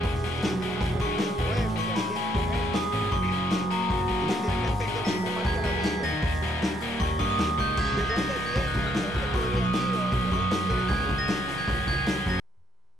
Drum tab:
CC |----------------|----------------|----------------|----------------|
HH |o-o-o-o-o-o-o-o-|o-o-o-o-o-o-o-o-|o-o-o-o-o-o-o-o-|o-o-o-o-o-o-o-o-|
SD |-o--o-------o---|-o--o-------o---|-o--o-------o---|-o--o-------o---|
BD |o-------o-o---o-|o-------o-o-----|o-------o-o---o-|o-------o-o-----|

CC |----------------|x---------------|----------------|----------------|
HH |o-o-o-o-o-o-o-o-|--o-o-o-o-o-o-o-|o-o-o-o-o-o-o-o-|o-o-o-o-o-o-o-o-|
SD |-o--o-------o---|----o-------o---|----o-o-----o---|----o-------o---|
BD |o-------o-o---o-|o-o-----o-o---o-|o-o-----o-o---o-|o-o-----o-o---o-|